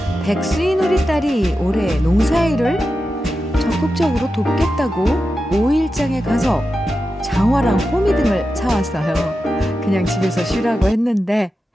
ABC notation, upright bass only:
X:1
M:3/4
L:1/8
Q:"Swing" 1/4=132
K:Cm
V:1 name="Upright bass" clef=bass
F,,2 E,,2 D,, z | C,,2 =B,,,2 _B,,,2 | C,, z E,,2 F,,2 | G,,2 E,,2 D,,2 |
C,,2 B,,,2 A,,,2 | G,,,2 ^A,,,2 =B,,,2 | C,,2 D,,2 E,,2 | G,,2 B,,2 C,2 |]